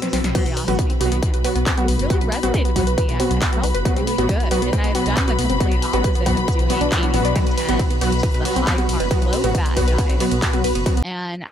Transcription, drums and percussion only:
0.02 snare, closed hi-hat
0.13 snare, open hi-hat
0.24 snare, closed hi-hat
0.35 kick, closed hi-hat, crash
0.46 closed hi-hat
0.57 open hi-hat
0.68 closed hi-hat
0.79 kick, closed hi-hat
0.90 closed hi-hat
1.01 open hi-hat
1.12 closed hi-hat
1.23 kick, closed hi-hat
1.34 closed hi-hat
1.44 open hi-hat
1.56 closed hi-hat
1.66 kick, clap, closed hi-hat
1.78 closed hi-hat
1.88 open hi-hat
1.99 closed hi-hat
2.10 kick, closed hi-hat
2.21 closed hi-hat
2.32 open hi-hat
2.43 closed hi-hat
2.54 kick, closed hi-hat
2.65 closed hi-hat
2.76 kick, open hi-hat
2.87 closed hi-hat
2.98 kick, closed hi-hat
3.09 closed hi-hat
3.20 open hi-hat
3.31 closed hi-hat
3.42 kick, clap, closed hi-hat
3.53 closed hi-hat
3.63 open hi-hat
3.75 closed hi-hat
3.85 kick, closed hi-hat
3.96 closed hi-hat
4.07 open hi-hat
4.18 closed hi-hat
4.29 kick, closed hi-hat
4.40 closed hi-hat
4.51 open hi-hat
4.62 closed hi-hat
4.73 kick, closed hi-hat
4.84 closed hi-hat
4.95 open hi-hat
5.06 closed hi-hat
5.17 kick, clap, closed hi-hat
5.28 closed hi-hat
5.39 open hi-hat
5.50 closed hi-hat
5.60 kick, closed hi-hat
5.72 closed hi-hat
5.82 open hi-hat
5.93 closed hi-hat
6.04 kick, closed hi-hat
6.15 closed hi-hat
6.26 kick, open hi-hat
6.37 closed hi-hat
6.48 kick, closed hi-hat
6.59 closed hi-hat
6.70 open hi-hat
6.81 closed hi-hat
6.92 kick, clap, closed hi-hat
7.03 closed hi-hat
7.14 open hi-hat
7.25 closed hi-hat
7.36 kick, closed hi-hat, ride
7.47 closed hi-hat, ride
7.58 open hi-hat, ride
7.69 closed hi-hat, ride
7.79 kick, closed hi-hat, ride
7.91 closed hi-hat, ride
8.01 open hi-hat, ride
8.12 closed hi-hat, ride
8.23 kick, closed hi-hat, ride
8.34 closed hi-hat, ride
8.45 open hi-hat, ride
8.56 closed hi-hat, ride
8.67 kick, clap, closed hi-hat, ride
8.78 closed hi-hat, ride
8.89 open hi-hat, ride
9.00 closed hi-hat, ride
9.11 kick, closed hi-hat, ride
9.22 closed hi-hat, ride
9.33 open hi-hat, ride
9.44 closed hi-hat, ride
9.55 kick, closed hi-hat, ride
9.66 closed hi-hat, ride
9.77 kick, open hi-hat, ride
9.88 closed hi-hat, ride
9.98 kick, closed hi-hat, ride
10.10 closed hi-hat, ride
10.20 open hi-hat, ride
10.31 closed hi-hat, ride
10.42 kick, clap, closed hi-hat, ride
10.53 closed hi-hat, ride
10.64 open hi-hat, ride
10.75 closed hi-hat, ride
10.86 kick, closed hi-hat, ride
10.97 closed hi-hat, ride

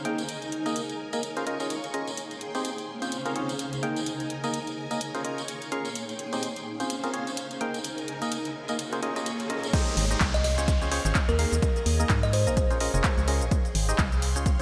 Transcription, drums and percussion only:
0.05 closed hi-hat
0.18 closed hi-hat, tambourine
0.29 closed hi-hat, tambourine
0.42 closed hi-hat, tambourine
0.52 closed hi-hat
0.66 closed hi-hat, tambourine
0.76 closed hi-hat, tambourine
0.89 closed hi-hat, tambourine
1.13 closed hi-hat, tambourine
1.23 closed hi-hat, tambourine
1.36 closed hi-hat, tambourine
1.47 closed hi-hat
1.60 closed hi-hat, tambourine
1.70 closed hi-hat, tambourine
1.84 closed hi-hat, tambourine
1.94 closed hi-hat
2.07 closed hi-hat, tambourine
2.17 closed hi-hat, tambourine
2.31 closed hi-hat, tambourine
2.41 closed hi-hat
2.55 closed hi-hat, tambourine
2.65 closed hi-hat, tambourine
2.78 closed hi-hat, tambourine
3.02 closed hi-hat, tambourine
3.12 closed hi-hat, tambourine
3.25 closed hi-hat, tambourine
3.36 closed hi-hat
3.49 closed hi-hat, tambourine
3.59 closed hi-hat, tambourine
3.73 closed hi-hat, tambourine
3.83 closed hi-hat
3.96 closed hi-hat, tambourine
4.06 closed hi-hat, tambourine
4.20 closed hi-hat, tambourine
4.30 closed hi-hat
4.44 closed hi-hat, tambourine
4.53 closed hi-hat, tambourine
4.67 closed hi-hat, tambourine
4.91 closed hi-hat, tambourine
5.01 closed hi-hat, tambourine
5.15 closed hi-hat, tambourine
5.25 closed hi-hat
5.38 closed hi-hat, tambourine
5.48 closed hi-hat, tambourine
5.61 closed hi-hat, tambourine
5.72 closed hi-hat
5.85 closed hi-hat, tambourine
5.95 closed hi-hat, tambourine
6.09 closed hi-hat, tambourine
6.19 closed hi-hat
6.33 closed hi-hat, tambourine
6.43 closed hi-hat, tambourine
6.56 closed hi-hat, tambourine
6.80 closed hi-hat, tambourine
6.90 closed hi-hat, tambourine
7.04 closed hi-hat, tambourine
7.14 closed hi-hat
7.27 closed hi-hat, tambourine
7.37 closed hi-hat, tambourine
7.51 closed hi-hat, tambourine
7.61 closed hi-hat
7.74 closed hi-hat, tambourine
7.84 closed hi-hat, tambourine
7.98 closed hi-hat, tambourine
8.08 closed hi-hat
8.22 closed hi-hat, tambourine
8.32 closed hi-hat, tambourine
8.45 closed hi-hat, tambourine
8.68 closed hi-hat, tambourine
8.79 closed hi-hat, tambourine
8.93 closed hi-hat, tambourine
9.03 closed hi-hat
9.16 closed hi-hat, tambourine
9.26 closed hi-hat, tambourine
9.40 closed hi-hat, tambourine
9.50 closed hi-hat
9.63 closed hi-hat, tambourine
9.73 kick, closed hi-hat, crash, shaker
9.87 closed hi-hat, shaker
9.97 open hi-hat
10.11 closed hi-hat, shaker
10.20 kick, clap, closed hi-hat, shaker
10.34 closed hi-hat, shaker
10.44 open hi-hat
10.58 closed hi-hat, shaker
10.68 kick, closed hi-hat, shaker
10.82 closed hi-hat, shaker
10.92 open hi-hat
11.05 closed hi-hat, shaker
11.15 kick, clap, closed hi-hat, shaker
11.29 closed hi-hat, shaker
11.39 open hi-hat
11.52 closed hi-hat, shaker
11.62 kick, closed hi-hat, shaker
11.76 closed hi-hat, shaker
11.86 open hi-hat
12.00 closed hi-hat, shaker
12.09 kick, clap, closed hi-hat, shaker
12.23 closed hi-hat, shaker
12.33 open hi-hat
12.47 closed hi-hat, shaker
12.57 kick, closed hi-hat, shaker
12.70 closed hi-hat, shaker
12.80 open hi-hat
12.94 closed hi-hat, shaker
13.04 kick, clap, closed hi-hat, shaker
13.18 closed hi-hat, shaker
13.28 open hi-hat
13.41 closed hi-hat, shaker
13.51 kick, closed hi-hat, shaker
13.65 closed hi-hat, shaker
13.75 open hi-hat
13.89 closed hi-hat, shaker
13.98 kick, clap, closed hi-hat, shaker
14.12 closed hi-hat, shaker
14.22 open hi-hat
14.36 closed hi-hat, shaker
14.46 kick, closed hi-hat, shaker

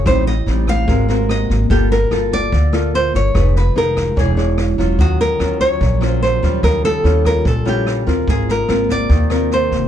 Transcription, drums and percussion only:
0.06 kick, cross-stick, snare
0.26 snare
0.47 snare
0.67 kick, cross-stick, snare
0.88 kick, snare
1.09 snare
1.29 cross-stick, snare
1.50 kick, snare
1.70 kick, snare
1.91 snare
2.11 cross-stick, snare
2.32 kick, snare
2.52 kick, snare
2.73 cross-stick, snare
2.94 snare
3.14 kick, snare
3.35 kick, cross-stick, snare
3.56 snare
3.76 snare
3.97 kick, cross-stick, snare
4.17 kick, snare
4.38 snare
4.58 cross-stick, snare
4.78 kick, snare
4.99 kick, snare
5.20 snare
5.40 cross-stick, snare
5.60 kick, snare
5.81 kick, snare
6.02 cross-stick, snare
6.22 snare
6.43 kick, snare
6.63 kick, cross-stick, snare
6.84 snare
7.05 snare
7.25 kick, cross-stick, snare
7.45 kick, snare
7.66 snare
7.87 cross-stick, snare
8.07 kick, snare
8.28 kick, snare
8.48 snare
8.69 cross-stick, snare
8.89 kick, snare
9.10 kick, snare
9.30 cross-stick, snare
9.51 snare
9.71 kick, snare

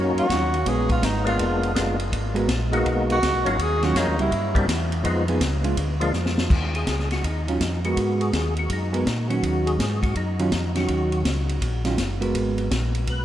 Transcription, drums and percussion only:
0.18 ride
0.30 kick, snare, hi-hat pedal, ride
0.54 ride
0.66 kick, ride
0.89 kick, ride
1.02 kick, snare, hi-hat pedal, ride
1.27 ride
1.39 kick, ride
1.63 ride
1.76 kick, snare, hi-hat pedal, ride
2.00 ride
2.12 kick, ride
2.36 ride
2.48 kick, snare, hi-hat pedal, ride
2.73 ride
2.86 kick, ride
3.10 ride
3.22 kick, snare, hi-hat pedal, ride
3.46 ride
3.59 kick, ride
3.82 snare, ride
3.95 kick, snare, hi-hat pedal, ride
4.19 ride
4.31 kick, ride
4.55 kick, ride
4.68 kick, snare, hi-hat pedal, ride
4.92 ride
5.04 kick, ride
5.28 ride
5.41 kick, snare, hi-hat pedal, ride
5.64 ride
5.77 kick, ride
6.01 ride
6.13 snare, hi-hat pedal
6.26 snare
6.38 snare
6.50 kick, crash
6.75 ride
6.87 kick, snare, hi-hat pedal, ride
6.99 snare
7.11 snare, ride
7.24 kick, ride
7.48 ride
7.60 kick, snare, hi-hat pedal, ride
7.84 ride
7.97 kick, ride
8.21 ride
8.33 kick, snare, hi-hat pedal, ride
8.57 ride
8.70 kick, ride
8.94 ride
9.06 kick, snare, hi-hat pedal, ride
9.30 ride
9.43 kick, ride
9.67 ride
9.79 kick, snare, hi-hat pedal, ride
10.03 kick, ride
10.15 kick, ride
10.39 ride
10.52 kick, snare, hi-hat pedal, ride
10.75 snare, ride
10.88 kick, ride
11.12 ride
11.25 kick, snare, hi-hat pedal, ride
11.49 ride
11.61 kick, ride
11.85 snare, ride
11.98 kick, snare, hi-hat pedal, ride
12.22 ride
12.34 kick, ride
12.58 ride
12.71 kick, snare, hi-hat pedal, ride
12.95 ride
13.07 kick, ride

